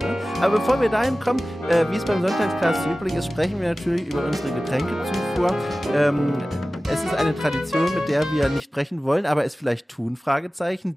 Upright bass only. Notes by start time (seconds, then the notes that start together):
0.01 G2
0.35 F2
0.69 C2
1.04 G2
1.38 F2
1.72 A#1
2.06 G#1
2.28 muted upright bass stroke
2.41 G1
2.74 F#1
3.08 A#1
3.43 G#1
3.77 C2
3.88 G#1
4.00 F#1
4.11 C#2
4.46 D#2
4.80 F2
5.14 G#2
5.48 A#2
5.60 G#2
5.71 F2
5.83 G#2
6.17 B2
6.51 F#2
6.85 E2
6.96 D#2
7.08 B1
7.19 D#2
7.53 C#2
7.75 muted upright bass stroke
7.87 B1
8.09 muted upright bass stroke
8.22 C2
8.55 D2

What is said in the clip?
Ne? Aber bevor wir dahin kommen, äh, wie es beim Sonntagscast so üblich ist, sprechen wir natürlich über unsere Getränkezufuhr. Ähm, es ist eine Tradition, mit der wir nicht brechen wollen, aber es vielleicht tun, Fragezeichen,